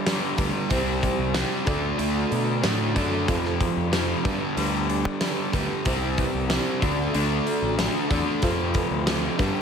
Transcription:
Already playing: G3
0.06 G2 D3 G3 D4 G4 B4, snare, open hi-hat
0.37 D2 G2 D3 G3 D4 G4 B4, kick, open hi-hat
0.69 C2 C3 G3 C4 E4 G4 C5, kick, open hi-hat
1.02 E4 G4 C5, kick, open hi-hat
1.18 C2
1.34 C3 G3 C4 E4 G4 C5, snare, open hi-hat
1.66 D2 D3 A3 D4 F#4 A4 D5, kick, open hi-hat
1.98 D2 D3 A3 D4, open hi-hat
2.30 B2 F#4 A4 D5, open hi-hat
2.63 A2 D3 A3 D4 F#4 A4 D5, snare, open hi-hat
2.95 F#2 D3 A3 D4 F#4 A4 D5, kick, open hi-hat
3.28 F2 C3 F3 F4 A4 C5, kick, open hi-hat
3.45 snare
3.60 F4 A4 C5, kick, open hi-hat
3.77 F2
3.92 F2 C3 F3 F4 A4 C5, snare, open hi-hat
4.24 G2 D3 G3 D4 G4 B4, kick, open hi-hat
4.57 D2 G2 D3 G3, open hi-hat
4.89 D4 G4 D5, open hi-hat
5.05 G3
5.21 G2 D3 G3 D4 G4 B4, snare, open hi-hat
5.53 D2 G2 D3 G3 D4 G4 B4, kick, open hi-hat
5.85 C2 C3 G3 C4 E4 G4 C5, kick, open hi-hat
6.17 E4 G4 B4, kick, open hi-hat
6.34 C2
6.49 C3 G3 C4 E4 G4 D5, snare, open hi-hat
6.80 D2 D3 A3 D4 F#4 A4 D5, kick, open hi-hat
7.13 D2 D3 A3 D4, open hi-hat
7.46 F#4 A4 D5, open hi-hat
7.62 A1
7.78 D3 A3 D4 F#4 A4 D5, snare, open hi-hat
8.10 E2 D3 A3 D4 F#4 A4 D5, kick, open hi-hat
8.42 F2 C3 F3 F4 A4 C5, kick, open hi-hat
8.74 F4 A4 B4, kick, open hi-hat
8.91 D2
9.07 F2 C3 F3 F4 A4 C5, snare, open hi-hat
9.38 G2 D3 G3 D4 G4 B4, kick, open hi-hat

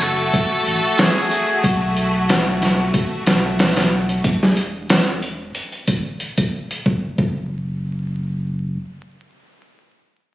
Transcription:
Already playing: F#1 A3 F#4
0.01 A4, closed hi-hat
0.34 kick, closed hi-hat
0.66 A1, closed hi-hat
0.98 G#4, snare, closed hi-hat
1.31 closed hi-hat
1.64 B1, kick, closed hi-hat
1.97 closed hi-hat
2.29 snare, closed hi-hat
2.62 snare, closed hi-hat
2.94 kick, closed hi-hat
3.26 B1, snare, closed hi-hat
3.59 snare, closed hi-hat
3.76 snare, closed hi-hat
4.09 closed hi-hat
4.24 E1, kick, closed hi-hat
4.43 snare
4.57 closed hi-hat
4.90 snare, closed hi-hat
5.23 closed hi-hat
5.55 closed hi-hat
5.72 closed hi-hat
5.88 G#1, kick, closed hi-hat
6.20 closed hi-hat
6.38 kick, closed hi-hat
6.71 closed hi-hat
6.86 F#1, kick
7.18 F#1, kick

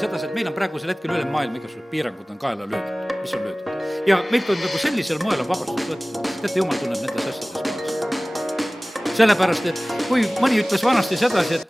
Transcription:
Already playing: D#3 D#4 F#4 A#4 C#5 D#5
0.15 D#5
0.28 A#4
1.09 A#2 C#4 F4 A#4 C#5 F5
2.73 F#3 D#4 F#4 A#4 C#5 D#5
2.86 C#5
3.10 C#5, cross-stick
3.33 C#5, cross-stick
3.66 D#3 D#4 F#4 A#4 C#5 D#5
3.80 A#4
3.90 A#4, reverse cymbal
4.60 C#5
4.74 C#5
4.84 A#1, kick, snare, closed hi-hat, riser
4.97 closed hi-hat
5.07 open hi-hat
5.21 A#1, cross-stick, closed hi-hat
5.31 A#2 C#4 F4 A#4 C#5 F5, kick, snare, closed hi-hat
5.44 closed hi-hat
5.54 F2, open hi-hat
5.67 A#1 A#2 C#4 F4 A#4 C#5 G#5, closed hi-hat
5.77 kick, snare, open hi-hat
5.91 closed hi-hat
6.01 open hi-hat
6.14 G#1 A#2 C#4 F4 A#4 C#5 F5, closed hi-hat
6.24 kick, snare, closed hi-hat
6.38 F#1, closed hi-hat
6.48 C#5, open hi-hat
6.61 F#3 D#4 F#4 A#4 C#5 F#5, closed hi-hat
6.71 F#1, kick, snare, closed hi-hat
6.85 C#5, closed hi-hat
6.95 open hi-hat
7.08 F#1, cross-stick, closed hi-hat
7.18 D#3 D#4 F#4 A#4 C#5 D#5, kick, snare, closed hi-hat
7.32 closed hi-hat
7.41 D#1, open hi-hat
7.55 D#1 D#3 D#4 F#4 A#4 C#5 D#5, closed hi-hat
7.65 D#3 F#4 A#4 C#5 D#5, kick, snare, closed hi-hat
7.78 D#3 D#4 F#4 A#4 C#5 D#5, closed hi-hat
7.88 kick, open hi-hat
8.02 C#2 D#3 D#4 F#4 A#4 C#5 F5, closed hi-hat
8.12 kick, snare, closed hi-hat
8.25 D#1, closed hi-hat
8.35 D#4 F#4 A#4 C#5 D#5, open hi-hat
8.49 closed hi-hat
8.59 A#1, kick, snare, closed hi-hat
8.72 closed hi-hat
8.82 open hi-hat
8.96 A#1, cross-stick, closed hi-hat
9.05 A#2 C#4 F4 A#4 C#5 F5, kick, snare, closed hi-hat
9.19 closed hi-hat
9.29 F2, open hi-hat
9.42 A#1 A#2 C#4 F4 A#4 C#5 G#5, closed hi-hat
9.52 kick, snare, open hi-hat
9.66 closed hi-hat
9.76 open hi-hat
9.89 G#1 A#2 C#4 F4 A#4 C#5 F5, closed hi-hat
9.99 kick, snare, closed hi-hat
10.13 F#1, closed hi-hat
10.23 C#5, open hi-hat
10.36 F#3 D#4 F#4 A#4 C#5 F#5, closed hi-hat
10.46 F#1, kick, snare, closed hi-hat
10.60 C#5, closed hi-hat
10.69 open hi-hat
10.83 F#1 C#5, cross-stick, closed hi-hat
10.93 D#3 D#4 F#4 A#4 C#5 D#5, kick, snare, closed hi-hat
11.06 closed hi-hat
11.16 D#1, open hi-hat
11.30 D#1 D#3 D#4 F#4 A#4 C#5 D#5, closed hi-hat
11.40 D#3 D#4 F#4 A#4 D#5, kick, snare, closed hi-hat
11.53 D#3 D#4 F#4 A#4 C#5 D#5, closed hi-hat

